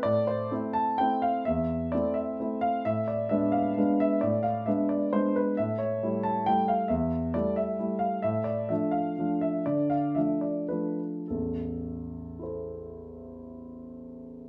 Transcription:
<<
  \new Staff \with { instrumentName = "Grand piano" } { \time 3/4 \key a \minor \tempo 4 = 127 << { d''8 c''4 a''8 g''8 f''8 | e''4 d''8 e''4 f''8 | e''8 d''8 e''8 f''4 e''8 | d''8 f''8 e''8 d''8 c''8 b'8 |
e''8 cis''4 a''8 g''8 f''8 | e''4 d''8 e''4 f''8 | e''8 d''8 e''8 f''4 e''8 | d''8 f''8 e''8 d''8 b'8 r8 |
a'2.~ | a'2. | } \\ { r2. | r2. | r2. | r2. |
r2. | r2. | r2. | r2. |
r2 <e' a' c''>4~ | <e' a' c''>2. | } >> }
  \new Staff \with { instrumentName = "Grand piano" } { \time 3/4 \key a \minor a,4 <a c' e'>4 <a c' e'>4 | e,4 <a c' e'>4 <a c' e'>4 | a,4 <gis b d'>4 <gis b d'>4 | a,4 <gis b d'>4 <gis b d'>4 |
a,4 <g a e'>4 <g a e'>4 | e,4 <g a e'>4 <g a e'>4 | a,4 <f a d'>4 <f a d'>4 | d4 <f a d'>4 <f a d'>4 |
<a,, e,>2.~ | <a,, e,>2. | }
>>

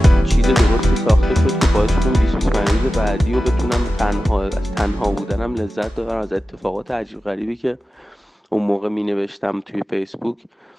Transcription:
<<
  \new Staff \with { instrumentName = "Electric grand piano" } { \time 4/4 \key e \dorian \tempo 4 = 114 <g b e' b'>16 r8 <g b e' b'>8. <g b e' b'>16 r8 <g b e' b'>8. <g b e' b'>8 <g b e' b'>8 | <g b e' b'>16 r8 <g b e' b'>8. <g b e' b'>16 r8 <g b e' b'>8. <g b e' b'>8 <g b e' b'>8 | r1 | r1 | }
  \new Staff \with { instrumentName = "Analog synth pad" } { \time 4/4 \key e \dorian << { g'1 | a'1~ | a'1~ | a'1 | } \\ { <e g b>1~ | <e g b>1 | <fis a cis'>1~ | <fis a cis'>1 | } >> }
  \new Staff \with { instrumentName = "Analog synth bass" } { \clef bass \time 4/4 \key e \dorian e,,8 e,,8 e,,8 e,,16 r16 e,,8 e,16 r16 e,,16 e,,16 e,,8 | e,,8 e,,8 e,,8 e,,8 b,,8 b,,8 e,,16 e,,16 e,,8 | fis,,8 fis,,8 fis,,8 fis,,16 r16 fis,,8 fis,16 r16 fis,,16 fis,,16 fis,,8 | fis,,8 fis,,8 fis,,8 fis,,8 cis,8 cis,8 e,,16 e,,16 e,,16 r16 | }
  \new DrumStaff \with { instrumentName = "Drums" } \drummode { \time 4/4 <hh bd>8 hh16 hh16 <hc hh bd>8 hh16 hh16 <hh bd>8 hh16 hh16 <hc hh bd>16 hh16 hh16 hh16 | <hh bd>8 hh16 hh16 <hc hh bd>8 hh16 hh16 <hh bd>8 hh16 hh16 <hc hh bd>16 hh16 hh16 hh16 | <hh bd>8 hh16 hh16 <hc hh bd>8 hh16 hh16 <hh bd>8 hh16 hh16 <hc hh bd>16 hh16 hh16 hh16 | <hh bd>8 hh16 hh16 <hc hh bd>8 hh16 hh16 <hh bd>16 hc16 hh16 hh16 <hc hh bd>16 hh16 hh16 hh16 | }
>>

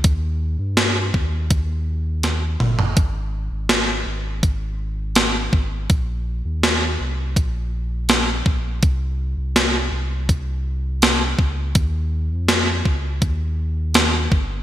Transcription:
<<
  \new Staff \with { instrumentName = "Sub bass" } { \clef bass \time 4/4 \key ees \mixolydian \tempo 4 = 82 ees,8. g,8. ees,8 ees,4. g,,8 | aes,,8. aes,,8. aes,,2 aes,,8 | bes,,8. ees,8. c,8 bes,,4. bes,,8 | c,8. c,8. c,2 des,8 |
ees,8. f,8. des,8 ees,4. g,,8 | }
  \new DrumStaff \with { instrumentName = "Drums" } \drummode { \time 4/4 <hh bd>4 <hh sn>8 bd8 <hh bd>4 <hh sn>8 toml16 tomfh16 | <hh bd>4 <hh sn>4 <hh bd>4 <hh sn>8 bd8 | <hh bd>4 <hh sn>4 <hh bd>4 <hh sn>8 bd8 | <hh bd>4 <hh sn>4 <hh bd>4 <hh sn>8 bd8 |
<hh bd>4 <hh sn>8 bd8 <hh bd>4 <hh sn>8 bd8 | }
>>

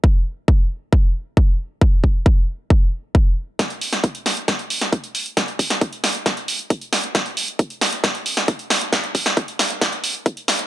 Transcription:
\new DrumStaff \with { instrumentName = "Drums" } \drummode { \time 4/4 \tempo 4 = 135 bd4 bd4 bd4 bd4 | bd8 bd8 bd4 bd4 bd4 | <hh bd sn>16 hh16 hho16 <hh sn>16 <hh bd>16 hh16 <hho sn>16 hh16 <hh bd sn>16 hh16 hho16 <hh sn>16 <hh bd>16 hh16 hho16 hh16 | <hh bd sn>16 hh16 <hho bd>16 <hh sn>16 <hh bd>16 hh16 <hho sn>16 hh16 <hh bd sn>16 hh16 hho16 hh16 <hh bd>16 hh16 <hho sn>16 hh16 |
<hh bd sn>16 hh16 hho16 hh16 <hh bd>16 hh16 <hho sn>16 hh16 <hh bd sn>16 hh16 hho16 <hh sn>16 <hh bd>16 hh16 <hho sn>16 hh16 | <hh bd sn>16 hh16 <hho bd>16 <hh sn>16 <hh bd>16 hh16 <hho sn>16 hh16 <hh bd sn>16 hh16 hho16 hh16 <hh bd>16 hh16 <hho sn>16 hh16 | }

